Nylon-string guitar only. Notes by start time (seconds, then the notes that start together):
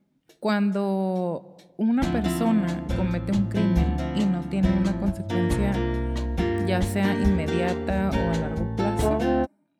2.02 D3 F3 C4 E4
2.24 F3 C4 E4
2.90 A2 F3 C4 E4
3.55 F3 C4 E4
3.77 D3
3.98 F3 C4 E4
4.63 A2 F3 C4 E4
5.30 A#3 D4 F4
5.52 C3
5.74 A#3 D4 F4
6.37 G3 A#3 D4 F4
7.03 A#3 D4 G4
7.25 E3
7.48 A#3 D4 G4
8.12 A3 C#4 G4 A#4
8.78 C4 F4 A4
9.00 D3
9.20 A3 C4 F4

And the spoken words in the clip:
Cuando una persona comete un crimen y no tiene una consecuencia ya sea inmediata o a largo plazo,